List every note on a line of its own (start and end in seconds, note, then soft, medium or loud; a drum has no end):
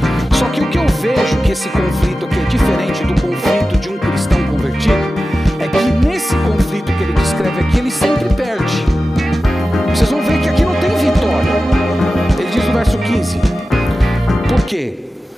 0.00 0.24 A#1 medium
0.00 0.23 D3 medium
0.00 0.23 G3 medium
0.00 0.23 A#3 medium
0.00 0.20 A#3 medium
0.00 0.23 C4 medium
0.00 0.28 A#4 medium
0.00 0.30 C5 medium
0.00 0.28 F5 medium
0.00 0.28 G5 medium
0.00 0.28 C6 medium
0.00 snare medium
0.00 low conga medium
0.05 0.24 D#4 medium
0.05 0.20 F4 medium
0.05 0.18 G4 medium
0.18 muted clean electric guitar stroke soft
0.18 snare medium
0.31 0.43 C2 medium
0.31 1.10 D#3 medium
0.31 1.11 G3 medium
0.31 1.11 A#3 medium
0.31 0.48 A#3 medium
0.31 0.45 C4 medium
0.31 1.11 C4 medium
0.31 1.11 D4 medium
0.31 0.49 D#4 medium
0.31 0.49 G4 medium
0.31 0.45 A#4 medium
0.31 9.41 A#4 medium
0.31 4.85 C5 medium
0.31 0.45 D#5 medium
0.31 2.58 G5 medium
0.31 4.85 C6 medium
0.31 kick medium
0.31 closed hi-hat medium
0.45 closed hi-hat soft
0.45 muted conga soft
0.60 0.73 A#3 medium
0.60 0.74 D#4 medium
0.60 0.74 G4 medium
0.60 closed hi-hat medium
0.60 high conga medium
0.74 0.85 C2 medium
0.74 0.88 A#3 soft
0.74 0.88 D#4 medium
0.74 0.87 A#4 medium
0.74 closed hi-hat soft
0.88 1.11 C3 loud
0.88 muted clean electric guitar stroke soft
0.88 kick loud
0.88 snare loud
0.88 clap medium
0.88 muted conga soft
1.03 1.16 A#3 medium
1.03 1.16 D#4 medium
1.03 1.15 G4 medium
1.03 closed hi-hat medium
1.16 1.34 A#3 medium
1.16 1.41 C4 loud
1.16 1.32 D#4 medium
1.16 1.31 G4 medium
1.16 1.42 A#4 loud
1.16 1.42 D#5 loud
1.16 closed hi-hat medium
1.16 high conga medium
1.16 low conga medium
1.31 1.42 C2 medium
1.31 muted clean electric guitar stroke soft
1.31 closed hi-hat medium
1.31 low conga medium
1.44 muted clean electric guitar stroke soft
1.44 kick loud
1.44 closed hi-hat medium
1.44 muted conga soft
1.44 high conga medium
1.60 1.73 A#3 medium
1.60 1.74 D#4 medium
1.60 1.75 G4 medium
1.60 closed hi-hat soft
1.73 1.97 C2 medium
1.73 2.33 D#3 medium
1.73 2.33 G3 medium
1.73 1.87 A#3 medium
1.73 2.33 A#3 medium
1.73 2.33 C4 medium
1.73 2.34 D4 medium
1.73 1.88 D#4 medium
1.73 1.88 G4 medium
1.73 closed hi-hat medium
1.89 muted clean electric guitar stroke soft
1.89 closed hi-hat soft
1.89 high conga medium
2.02 2.14 C3 medium
2.02 muted clean electric guitar stroke soft
2.02 kick loud
2.02 snare loud
2.02 clap medium
2.18 muted clean electric guitar stroke soft
2.18 closed hi-hat soft
2.30 2.43 C2 medium
2.30 2.46 A#3 medium
2.30 2.45 D#4 medium
2.30 2.44 G4 medium
2.30 open hi-hat medium
2.30 low conga medium
2.45 2.57 A#1 medium
2.45 2.57 A#3 medium
2.45 2.58 D#4 medium
2.45 2.58 G4 medium
2.45 closed hi-hat soft
2.58 2.71 C2 medium
2.58 3.38 D#3 medium
2.58 3.38 G3 medium
2.58 2.76 A#3 medium
2.58 3.39 A#3 medium
2.58 3.39 C4 medium
2.58 2.73 C4 medium
2.58 3.39 D4 medium
2.58 2.76 D#4 medium
2.58 2.77 G4 medium
2.58 2.73 A#4 medium
2.58 2.73 D#5 medium
2.58 4.86 F5 medium
2.58 kick loud
2.58 closed hi-hat medium
2.73 closed hi-hat soft
2.73 muted conga soft
2.87 3.01 A#3 medium
2.87 3.02 D#4 medium
2.87 3.02 G4 medium
2.87 closed hi-hat medium
2.87 high conga medium
3.02 3.18 C2 medium
3.02 3.16 A#3 soft
3.02 3.15 D#4 medium
3.02 3.15 A#4 medium
3.02 closed hi-hat soft
3.16 3.39 C3 loud
3.16 muted clean electric guitar stroke soft
3.16 kick loud
3.16 snare loud
3.16 clap medium
3.32 3.44 A#3 medium
3.32 3.44 D#4 medium
3.32 3.44 G4 medium
3.32 closed hi-hat medium
3.45 3.62 A#3 medium
3.45 3.70 C4 loud
3.45 3.60 D#4 medium
3.45 3.59 G4 medium
3.45 3.70 A#4 loud
3.45 3.70 D#5 loud
3.45 closed hi-hat medium
3.45 high conga medium
3.45 low conga medium
3.60 3.72 G2 medium
3.60 muted clean electric guitar stroke soft
3.60 closed hi-hat medium
3.60 low conga medium
3.74 kick loud
3.74 closed hi-hat medium
3.74 muted conga soft
3.74 high conga medium
3.88 muted clean electric guitar stroke soft
3.88 closed hi-hat soft
4.02 4.25 G2 medium
4.02 4.61 D#3 medium
4.02 4.61 G3 medium
4.02 4.19 A#3 medium
4.02 4.61 A#3 medium
4.02 4.62 C4 medium
4.02 4.62 D4 medium
4.02 4.17 D#4 medium
4.02 4.16 G4 medium
4.02 closed hi-hat medium
4.17 muted clean electric guitar stroke soft
4.17 closed hi-hat soft
4.17 high conga medium
4.30 4.60 C2 medium
4.30 4.48 A#3 medium
4.30 4.46 D#4 medium
4.30 4.45 G4 medium
4.30 kick loud
4.30 snare loud
4.30 clap medium
4.30 muted conga soft
4.46 muted clean electric guitar stroke soft
4.46 closed hi-hat soft
4.58 4.88 D2 medium
4.58 muted clean electric guitar stroke soft
4.58 open hi-hat medium
4.58 low conga medium
4.74 4.86 A#3 medium
4.74 4.87 D#4 medium
4.74 4.86 A#4 medium
4.74 closed hi-hat soft
4.87 5.00 D#2 medium
4.87 5.67 D#3 medium
4.87 4.95 F#3 medium
4.87 5.05 A#3 medium
4.87 5.01 A#3 medium
4.87 5.67 A#3 medium
4.87 5.05 D4 medium
4.87 5.68 D4 medium
4.87 5.68 F4 medium
4.87 5.01 G4 medium
4.87 5.05 G4 medium
4.87 5.01 D5 medium
4.87 9.41 G5 medium
4.87 7.14 D6 medium
4.87 kick loud
4.87 closed hi-hat medium
4.87 muted conga soft
4.95 5.70 G3 medium
5.03 closed hi-hat soft
5.16 5.30 A#3 medium
5.16 5.30 D4 medium
5.16 5.31 G4 medium
5.16 closed hi-hat medium
5.16 high conga medium
5.31 5.43 D#2 loud
5.31 5.43 A#3 soft
5.31 5.44 D4 medium
5.31 5.43 A#4 medium
5.31 closed hi-hat soft
5.44 5.68 D#3 loud
5.44 muted clean electric guitar stroke soft
5.44 kick loud
5.44 snare loud
5.44 clap medium
5.44 muted conga soft
5.59 5.72 A#3 medium
5.59 5.72 D4 medium
5.59 5.72 G4 medium
5.59 closed hi-hat medium
5.59 muted conga soft
5.73 5.90 A#3 medium
5.73 5.98 A#3 loud
5.73 5.88 D4 loud
5.73 5.98 G4 loud
5.73 5.87 G4 loud
5.73 5.99 D5 loud
5.73 closed hi-hat medium
5.73 high conga medium
5.73 low conga medium
5.87 6.00 D#2 medium
5.87 muted clean electric guitar stroke soft
5.87 closed hi-hat medium
5.87 low conga medium
6.01 muted clean electric guitar stroke soft
6.01 kick loud
6.01 closed hi-hat medium
6.01 high conga medium
6.17 6.28 A#3 medium
6.17 6.29 D4 medium
6.17 6.30 G4 medium
6.17 closed hi-hat soft
6.17 muted conga soft
6.29 6.54 D#2 medium
6.29 6.89 D#3 medium
6.29 6.89 G3 medium
6.29 6.43 A#3 medium
6.29 6.89 A#3 medium
6.29 6.44 D4 medium
6.29 6.90 D4 medium
6.29 6.90 F4 medium
6.29 6.43 G4 medium
6.29 closed hi-hat medium
6.44 muted clean electric guitar stroke medium
6.44 closed hi-hat soft
6.44 high conga medium
6.59 6.71 D#3 medium
6.59 muted clean electric guitar stroke soft
6.59 kick loud
6.59 snare loud
6.59 clap medium
6.59 muted conga soft
6.75 muted clean electric guitar stroke soft
6.75 closed hi-hat soft
6.87 7.00 F2 loud
6.87 7.03 A#3 medium
6.87 7.03 D4 medium
6.87 7.02 G4 medium
6.87 open hi-hat medium
6.87 low conga medium
7.03 7.14 D2 medium
7.03 7.15 A#3 soft
7.03 7.15 D4 medium
7.03 7.15 G4 medium
7.03 closed hi-hat soft
7.16 7.29 D#2 loud
7.16 7.95 D#3 loud
7.16 7.95 G3 medium
7.16 7.29 A#3 medium
7.16 7.33 A#3 medium
7.16 7.95 A#3 medium
7.16 7.33 D4 medium
7.16 7.96 D4 medium
7.16 7.29 G4 medium
7.16 7.96 G4 loud
7.16 7.34 G4 medium
7.16 7.29 D5 medium
7.16 9.42 D#6 medium
7.16 kick loud
7.16 closed hi-hat medium
7.31 closed hi-hat soft
7.31 muted conga soft
7.44 7.58 A#3 medium
7.44 7.58 D4 medium
7.44 7.59 G4 medium
7.44 closed hi-hat medium
7.44 high conga medium
7.59 7.71 D#2 loud
7.59 7.73 A#3 soft
7.59 7.72 D4 medium
7.59 7.71 A#4 medium
7.59 closed hi-hat soft
7.72 7.96 D#3 medium
7.72 muted clean electric guitar stroke soft
7.72 kick loud
7.72 snare loud
7.72 clap medium
7.72 muted conga soft
7.88 8.01 A#3 medium
7.88 8.01 D4 medium
7.88 8.01 G4 medium
7.88 closed hi-hat medium
7.88 muted conga soft
8.01 8.26 A#3 loud
8.01 8.19 A#3 loud
8.01 8.18 D4 medium
8.01 8.26 G4 loud
8.01 8.17 G4 loud
8.01 8.26 D5 loud
8.01 closed hi-hat medium
8.01 high conga medium
8.01 low conga medium
8.16 8.27 A#2 medium
8.16 muted clean electric guitar stroke soft
8.16 closed hi-hat medium
8.16 low conga medium
8.30 kick loud
8.30 closed hi-hat medium
8.30 high conga medium
8.45 muted clean electric guitar stroke soft
8.45 closed hi-hat medium
8.45 muted conga soft
8.58 8.82 A#2 medium
8.58 9.17 D#3 medium
8.58 9.18 G3 medium
8.58 9.18 A#3 medium
8.58 8.76 A#3 medium
8.58 9.18 D4 medium
8.58 8.76 D4 medium
8.58 9.18 F4 medium
8.58 8.75 G4 medium
8.58 closed hi-hat medium
8.73 muted clean electric guitar stroke medium
8.73 closed hi-hat soft
8.73 high conga medium
8.86 9.10 D#2 medium
8.86 muted clean electric guitar stroke medium
8.86 kick loud
8.86 snare medium
8.86 muted conga soft
9.04 muted clean electric guitar stroke soft
9.16 9.38 D#2 medium
9.16 9.37 A#3 medium
9.16 9.33 D4 medium
9.16 9.31 G4 loud
9.16 snare medium
9.16 low conga medium
9.32 muted clean electric guitar stroke soft
9.32 snare medium
9.44 9.78 F2 loud
9.44 9.64 F3 medium
9.44 9.64 G#3 medium
9.44 13.68 G#3 medium
9.44 9.65 C4 medium
9.44 13.68 C4 medium
9.44 9.62 C4 medium
9.44 9.65 D#4 medium
9.44 9.60 D#4 medium
9.44 9.65 G4 loud
9.44 13.68 G#4 medium
9.44 9.59 G#4 medium
9.44 13.68 D#5 medium
9.44 13.68 D#5 loud
9.44 13.68 F5 medium
9.44 11.70 C6 medium
9.44 kick loud
9.44 crash medium
9.59 muted clean electric guitar stroke soft
9.59 closed hi-hat soft
9.59 muted conga soft
9.73 10.51 F3 medium
9.73 10.51 G#3 medium
9.73 10.52 C4 medium
9.73 10.52 D#4 medium
9.73 10.52 G4 medium
9.73 muted clean electric guitar stroke soft
9.73 closed hi-hat medium
9.73 high conga medium
9.88 9.99 D#2 medium
9.88 10.00 C4 medium
9.88 10.00 D#4 medium
9.88 10.00 G#4 medium
9.88 closed hi-hat soft
10.01 muted clean electric guitar stroke soft
10.01 kick loud
10.01 snare loud
10.01 clap medium
10.01 closed hi-hat medium
10.16 10.27 C4 medium
10.16 10.29 D#4 medium
10.16 10.28 G#4 medium
10.29 10.52 D#2 medium
10.29 10.46 C4 medium
10.29 10.45 D#4 medium
10.29 10.43 G#4 medium
10.29 closed hi-hat medium
10.29 high conga medium
10.29 low conga medium
10.44 muted clean electric guitar stroke soft
10.44 closed hi-hat medium
10.58 10.80 F2 medium
10.58 muted clean electric guitar stroke soft
10.58 kick loud
10.58 closed hi-hat medium
10.58 high conga medium
10.74 10.86 C4 medium
10.74 10.87 D#4 medium
10.74 10.87 G#4 medium
10.74 muted conga soft
10.87 11.09 F2 medium
10.87 muted clean electric guitar stroke soft
10.87 closed hi-hat medium
11.02 muted clean electric guitar stroke soft
11.02 closed hi-hat soft
11.15 11.37 D#2 medium
11.15 muted clean electric guitar stroke soft
11.15 kick loud
11.15 snare loud
11.15 clap loud
11.15 closed hi-hat medium
11.15 muted conga soft
11.31 11.43 C4 medium
11.31 11.43 D#4 medium
11.31 11.42 G#4 medium
11.31 muted conga soft
11.43 11.66 D#2 medium
11.43 11.61 C4 medium
11.43 11.60 D#4 medium
11.43 11.58 G#4 medium
11.43 open hi-hat medium
11.43 low conga medium
11.60 muted clean electric guitar stroke soft
11.60 closed hi-hat soft
11.72 12.06 F2 medium
11.72 11.93 F3 medium
11.72 11.93 G#3 medium
11.72 11.89 C4 medium
11.72 11.93 C4 medium
11.72 11.93 D#4 medium
11.72 11.88 D#4 medium
11.72 11.93 G4 loud
11.72 11.87 G#4 medium
11.72 13.70 D6 medium
11.72 kick loud
11.72 closed hi-hat medium
11.88 muted clean electric guitar stroke medium
11.88 snare soft
11.99 12.79 F3 medium
11.99 12.79 G#3 medium
11.99 12.79 C4 medium
11.99 12.79 D#4 medium
11.99 12.08 G#4 medium
11.99 muted clean electric guitar stroke soft
11.99 closed hi-hat medium
11.99 high conga medium
12.07 12.83 A#4 loud
12.15 12.26 F2 medium
12.15 12.29 C4 medium
12.15 12.28 D#4 medium
12.15 12.28 G#4 medium
12.15 closed hi-hat soft
12.29 muted clean electric guitar stroke soft
12.29 kick loud
12.29 snare loud
12.29 clap medium
12.29 closed hi-hat medium
12.44 12.57 C4 medium
12.44 12.57 D#4 medium
12.44 12.56 G#4 medium
12.44 closed hi-hat soft
12.44 muted conga soft
12.57 12.79 D#2 medium
12.57 12.74 C4 medium
12.57 12.73 D#4 medium
12.57 12.72 G#4 medium
12.57 closed hi-hat medium
12.57 high conga medium
12.57 low conga medium
12.73 muted clean electric guitar stroke soft
12.73 closed hi-hat medium
12.86 13.09 G#2 medium
12.86 muted clean electric guitar stroke soft
12.86 kick loud
12.86 closed hi-hat medium
12.86 muted conga soft
12.86 high conga medium
13.02 13.14 C4 medium
13.02 13.15 D#4 medium
13.02 13.16 A#4 medium
13.15 13.37 F2 loud
13.15 muted clean electric guitar stroke soft
13.15 closed hi-hat medium
13.30 muted clean electric guitar stroke soft
13.30 closed hi-hat soft
13.43 13.55 F3 medium
13.43 kick loud
13.43 snare loud
13.43 clap medium
13.43 closed hi-hat medium
13.59 muted clean electric guitar stroke soft
13.59 closed hi-hat soft
13.59 muted conga soft
13.70 13.84 A#1 loud
13.70 14.18 F3 medium
13.70 14.18 G#3 medium
13.70 13.88 G#3 medium
13.70 14.18 C4 medium
13.70 14.18 D4 medium
13.70 13.87 D4 medium
13.70 14.18 G4 loud
13.70 13.87 G#4 loud
13.70 14.69 A#4 medium
13.70 14.69 D5 medium
13.70 14.69 F5 medium
13.70 14.69 C6 medium
13.70 open hi-hat medium
13.70 low conga medium
13.87 13.98 G#1 medium
13.87 muted clean electric guitar stroke soft
13.87 closed hi-hat soft
14.00 14.34 A#1 loud
14.00 14.17 G#3 medium
14.00 14.16 D4 medium
14.00 14.15 G4 medium
14.00 kick loud
14.00 closed hi-hat medium
14.16 muted clean electric guitar stroke soft
14.16 muted conga soft
14.28 14.69 F3 medium
14.28 14.69 G#3 medium
14.28 14.69 C4 medium
14.28 14.69 D4 medium
14.28 14.69 G4 medium
14.28 muted clean electric guitar stroke soft
14.28 closed hi-hat medium
14.28 high conga medium
14.44 14.55 G#1 loud
14.44 14.56 G#3 medium
14.44 14.56 D4 medium
14.44 14.56 G4 medium
14.44 closed hi-hat soft
14.57 muted clean electric guitar stroke soft
14.57 kick loud
14.57 snare loud
14.57 clap medium
14.57 closed hi-hat medium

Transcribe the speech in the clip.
só que o que eu vejo que esse conflito aqui é diferente do conflito de um cristão convertido, é que nesse conflito que ele descreve aqui, ele sempre perde. Vocês vão ver que aqui não tem vitória. Ele diz no verso 15: Por quê?